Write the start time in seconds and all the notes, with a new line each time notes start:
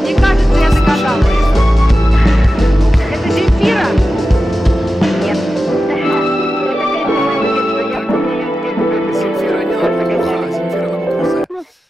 Already playing: F3 C4 E4 A4 B4 D5 E5
0.03 G4 C5, closed hi-hat
0.15 E1 E3 B3 D4 G4, kick, closed hi-hat
0.20 G4
0.39 closed hi-hat
0.50 E3 B3 D4 E6
0.54 G4, closed hi-hat
0.72 G1, kick, closed hi-hat
0.87 F#4 B4, snare
1.07 G4 C#5, closed hi-hat
1.22 E1 A4 D5 D6, kick, closed hi-hat
1.42 B4 E5, closed hi-hat
1.52 A1 A2 G3 A3 C#4 E4 C#5 C#6, closed hi-hat
1.57 A4
1.76 C#6, closed hi-hat
1.88 A1 A2 G3 C#4 E6, kick, closed hi-hat
1.93 A4
2.11 closed hi-hat
2.26 snare
2.44 kick, closed hi-hat
2.57 G1 G2 E3 G3 B3 A4 B4, snare, closed hi-hat
2.62 A4
2.80 closed hi-hat
2.94 kick, closed hi-hat
3.14 closed hi-hat
3.25 G2 E3 B3
3.30 A4, closed hi-hat
3.48 kick, closed hi-hat
3.63 A4 D5, snare
3.83 G4 C#5, closed hi-hat
3.98 F#4 B4, kick, closed hi-hat
4.18 E4 A4, closed hi-hat
4.30 F3 C4 E4, kick, closed hi-hat
4.35 A4
4.52 closed hi-hat
4.63 F3 C4 E4, kick, closed hi-hat
4.68 A4
4.87 closed hi-hat
5.01 B4 E5, snare
5.21 A4 D5, closed hi-hat
5.34 closed hi-hat
5.56 G4 C5, closed hi-hat
5.67 E3 B3 D4 G4
5.72 G4
6.02 E3 B3 D4 E6
6.06 G4
6.38 F#4 B4
6.59 G4 C#5
6.74 A4 D5 D6
6.94 B4 E5
7.04 A2 G3 A3 C#4 E4 C#5
7.09 A4 C#6
7.28 C#6
7.40 A2 G3 C#4 E6
7.44 A4
8.09 G2 E3 G3 B3 A4 B4
8.13 A4
8.77 G2 E3 B3
8.81 A4
9.14 A4 D5
9.34 G4 C#5
9.49 F#4 B4
9.70 E4 A4
9.82 F3 C4 E4
9.86 A4
10.15 F3 C4 E4
10.19 A4
10.53 B4 E5
10.73 A4 D5
11.07 G4 C5
11.19 E3 B3 D4 G4
11.23 G4